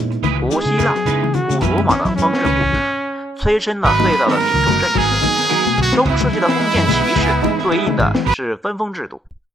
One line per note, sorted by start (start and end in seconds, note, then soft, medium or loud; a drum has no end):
0.00 0.16 A#2 medium
0.00 0.27 G#3 medium
0.00 0.27 B3 medium
0.00 0.19 C#4 loud
0.00 0.27 D#4 medium
0.00 0.27 E4 medium
0.11 muted clean electric guitar stroke medium
0.11 closed hi-hat soft
0.22 0.46 C#2 medium
0.22 0.36 D#3 medium
0.22 0.38 G#3 loud
0.22 0.37 D#4 loud
0.22 0.37 E4 loud
0.22 0.37 B4 loud
0.22 closed hi-hat medium
0.22 high conga medium
0.22 low conga medium
0.22 shekere soft
0.38 0.62 E3 medium
0.38 muted clean electric guitar stroke soft
0.50 0.82 G#3 medium
0.50 0.82 B3 medium
0.50 0.82 D#4 medium
0.50 0.82 E4 medium
0.50 1.36 G#4 loud
0.50 closed hi-hat medium
0.50 shekere medium
0.65 0.89 C#3 loud
0.65 muted clean electric guitar stroke soft
0.77 0.93 G#3 medium
0.77 0.94 D#4 medium
0.77 0.93 E4 medium
0.77 0.93 B4 medium
0.77 snare soft
0.77 closed hi-hat soft
0.77 high conga medium
0.77 shekere medium
0.94 1.18 F#3 medium
0.94 muted clean electric guitar stroke soft
0.94 snare soft
0.94 shekere soft
1.05 1.42 C#3 medium
1.05 1.24 G#3 medium
1.05 1.38 G#3 medium
1.05 1.38 B3 medium
1.05 1.24 D#4 medium
1.05 1.38 D#4 medium
1.05 1.24 E4 medium
1.05 1.38 E4 medium
1.05 1.24 B4 medium
1.05 closed hi-hat medium
1.05 shekere medium
1.23 1.33 E3 medium
1.23 high conga medium
1.34 1.58 E3 medium
1.34 1.61 F#4 loud
1.34 muted clean electric guitar stroke soft
1.34 closed hi-hat soft
1.34 low conga medium
1.34 shekere soft
1.49 1.60 C#3 medium
1.49 muted clean electric guitar stroke soft
1.49 closed hi-hat soft
1.49 high conga medium
1.49 shekere medium
1.61 1.85 F#2 medium
1.61 1.75 E3 loud
1.61 1.93 G#3 medium
1.61 1.93 B3 medium
1.61 1.80 C#4 medium
1.61 1.93 C#4 medium
1.61 1.90 E4 medium
1.61 1.80 E4 medium
1.61 1.93 E4 medium
1.61 1.80 B4 medium
1.61 kick loud
1.61 closed hi-hat medium
1.61 shekere medium
1.78 1.88 C#3 medium
1.78 high conga medium
1.88 2.03 D#3 medium
1.88 2.06 C#4 loud
1.88 muted clean electric guitar stroke soft
1.88 kick medium
1.88 snare medium
1.88 closed hi-hat medium
1.88 shekere medium
2.05 2.28 E3 medium
2.05 2.29 F#3 medium
2.05 2.15 E4 medium
2.05 kick medium
2.05 snare soft
2.05 closed hi-hat soft
2.05 shekere soft
2.16 2.49 G#3 medium
2.16 2.49 B3 medium
2.16 3.79 C#4 loud
2.16 2.49 C#4 medium
2.16 2.49 E4 medium
2.16 muted clean electric guitar stroke soft
2.16 closed hi-hat medium
2.16 shekere medium
2.33 muted clean electric guitar stroke soft
2.33 snare medium
2.44 2.68 C#2 medium
2.44 2.58 D#3 medium
2.44 2.61 C#4 medium
2.44 2.60 B4 loud
2.44 closed hi-hat medium
2.44 high conga medium
2.44 low conga loud
2.44 shekere soft
2.61 2.84 E3 medium
2.61 muted clean electric guitar stroke soft
2.61 kick medium
2.73 kick medium
2.73 crash medium
3.84 4.07 G#1 loud
3.84 3.99 F#3 medium
3.84 3.99 B3 medium
3.84 3.98 D#4 medium
3.84 3.98 A#4 medium
3.84 4.24 B4 loud
3.84 4.24 B4 medium
3.84 kick medium
3.84 crash medium
3.99 4.13 F#3 medium
3.99 4.23 F#3 medium
3.99 4.13 A#3 medium
3.99 4.13 B3 medium
3.99 4.13 D#4 loud
3.99 muted clean electric guitar stroke soft
3.99 high conga loud
4.11 muted clean electric guitar stroke medium
4.11 ride bell soft
4.25 4.50 D#3 medium
4.25 4.80 F#3 medium
4.25 4.80 A#3 medium
4.25 4.39 B3 soft
4.25 4.80 B3 medium
4.25 4.38 D#4 medium
4.25 4.80 D#4 medium
4.25 4.38 A#4 soft
4.25 snare medium
4.30 5.00 A#4 loud
4.40 muted clean electric guitar stroke soft
4.40 ride bell medium
4.54 4.64 C#2 medium
4.54 4.65 D#3 medium
4.66 4.79 F#1 medium
4.66 4.82 F#3 medium
4.66 4.90 F#3 medium
4.66 4.82 B3 medium
4.66 4.81 D#4 medium
4.66 4.81 A#4 medium
4.66 open hi-hat medium
4.66 high conga loud
4.66 low conga medium
4.82 muted clean electric guitar stroke medium
4.82 ride bell medium
4.94 5.18 G#1 medium
4.94 5.09 F#3 medium
4.94 5.18 F#3 medium
4.94 5.10 B3 medium
4.94 5.09 D#4 medium
4.94 5.08 A#4 loud
4.94 kick medium
4.94 ride bell medium
4.94 high conga medium
4.98 5.79 G#4 loud
4.98 5.79 G#4 medium
5.10 muted clean electric guitar stroke soft
5.10 snare soft
5.21 5.46 D#3 medium
5.21 5.38 F#3 medium
5.21 5.38 A#3 medium
5.21 5.38 B3 medium
5.21 5.39 D#4 medium
5.21 muted clean electric guitar stroke soft
5.21 kick medium
5.21 ride bell soft
5.21 high conga medium
5.36 5.48 B3 soft
5.36 5.48 D#4 soft
5.36 5.48 A#4 soft
5.36 snare soft
5.49 5.63 D#3 medium
5.49 5.64 F#3 medium
5.49 5.96 F#3 medium
5.49 5.97 A#3 medium
5.49 5.64 B3 medium
5.49 5.97 B3 medium
5.49 5.64 D#4 medium
5.49 5.97 F#4 medium
5.49 5.63 A#4 medium
5.49 ride bell medium
5.65 5.89 B2 medium
5.65 muted clean electric guitar stroke soft
5.65 muted fingered electric bass stroke soft
5.65 high conga medium
5.77 5.90 B1 medium
5.77 muted clean electric guitar stroke soft
5.77 kick medium
5.77 ride bell medium
5.77 low conga medium
5.81 5.93 F#4 medium
5.81 5.94 F#4 loud
5.93 6.04 D#3 medium
5.93 snare medium
5.93 high conga medium
6.05 6.28 C#2 loud
6.05 6.20 B3 medium
6.05 6.21 E4 loud
6.05 7.96 E4 medium
6.05 muted clean electric guitar stroke medium
6.05 kick loud
6.05 snare soft
6.05 ride bell medium
6.11 7.97 E4 medium
6.21 6.44 F#3 medium
6.21 muted clean electric guitar stroke medium
6.21 high conga medium
6.21 low conga medium
6.32 6.49 E3 medium
6.32 6.49 G#3 medium
6.32 6.49 B3 medium
6.32 6.49 D#4 medium
6.32 muted clean electric guitar stroke soft
6.32 ride bell medium
6.48 6.71 E3 medium
6.48 6.60 E4 medium
6.48 6.60 G#4 medium
6.48 snare medium
6.48 ride bell medium
6.60 7.07 E3 medium
6.60 7.07 G#3 medium
6.60 6.86 G#3 loud
6.60 7.07 B3 medium
6.60 7.07 D#5 medium
6.60 muted clean electric guitar stroke soft
6.60 ride bell medium
6.75 6.85 F#2 medium
6.75 6.87 E3 medium
6.75 snare soft
6.88 7.01 B1 medium
6.88 7.11 G#3 medium
6.88 7.15 B3 loud
6.88 7.03 B3 medium
6.88 7.03 E4 medium
6.88 7.02 G#4 medium
6.88 open hi-hat medium
6.88 high conga loud
6.88 low conga medium
7.03 muted clean electric guitar stroke medium
7.16 7.39 C#2 loud
7.16 7.38 G#3 medium
7.16 7.31 B3 medium
7.16 7.41 B3 loud
7.16 7.31 E4 medium
7.16 7.31 G#4 loud
7.16 kick medium
7.16 ride bell medium
7.32 muted clean electric guitar stroke medium
7.42 7.59 E3 loud
7.42 7.66 E3 medium
7.42 7.59 G#3 medium
7.42 7.56 G#3 medium
7.42 7.59 B3 medium
7.42 7.59 D#4 loud
7.42 muted clean electric guitar stroke soft
7.42 kick medium
7.42 ride bell soft
7.42 high conga loud
7.59 7.70 E4 soft
7.59 7.71 G#4 soft
7.59 snare soft
7.71 8.10 E3 medium
7.71 7.84 E3 medium
7.71 8.10 G#3 medium
7.71 8.11 G#3 medium
7.71 7.86 B3 medium
7.71 8.10 B3 medium
7.71 8.10 D#4 medium
7.71 7.86 E4 medium
7.71 7.85 G#4 medium
7.71 ride bell soft
7.86 8.09 C#3 medium
7.86 muted fingered electric bass stroke soft
7.86 muted clean electric guitar stroke medium
7.86 high conga medium
7.98 8.11 G#1 loud
7.98 muted clean electric guitar stroke soft
7.98 kick medium
7.98 ride bell medium
7.98 high conga medium
7.98 low conga medium
8.15 8.25 E3 medium
8.15 snare medium
8.15 high conga medium
8.25 8.34 G#1 loud
8.25 8.34 F#3 medium
8.25 8.34 B3 loud
8.25 8.34 A#4 loud
8.25 8.34 B4 loud
8.25 muted clean electric guitar stroke loud
8.25 kick medium
8.25 ride bell medium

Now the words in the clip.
古希腊、古罗马的方阵步兵。催生了最早的民主政治。中世纪的封建骑士对应的是分封制度，